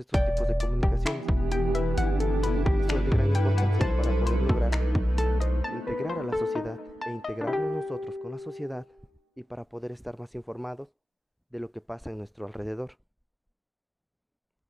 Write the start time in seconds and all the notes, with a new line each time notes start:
0.14 E1 E3 B3 D4 E4 G4 D5 G5, kick, closed hi-hat
0.37 closed hi-hat
0.60 D5, closed hi-hat
0.83 E1 G4, kick
1.06 E4, finger snap, closed hi-hat
1.29 E1, kick
1.52 G4 G5, closed hi-hat
1.75 B4 E5, closed hi-hat
1.97 G1 G3 A4 B4 F#5, closed hi-hat
2.20 A4, closed hi-hat
2.43 F#1 B4, closed hi-hat
2.66 G1 G4, kick
2.89 D4, finger snap, closed hi-hat
3.12 G2, kick
3.35 G5, closed hi-hat
3.58 F#5, closed hi-hat
3.81 B1 A3 B3 D#4 C5 A5, kick, closed hi-hat
4.03 closed hi-hat
4.26 C5, closed hi-hat
4.49 B1 A4, kick
4.72 D#4, finger snap, closed hi-hat
4.95 B1, kick
5.18 A4 A5, closed hi-hat
5.40 C5 D#5, closed hi-hat
5.64 A5
5.87 B4
6.09 C5
6.32 A4
6.55 D#4
7.01 A5
7.24 D#5
7.41 D4
7.47 E4 G4
7.53 G4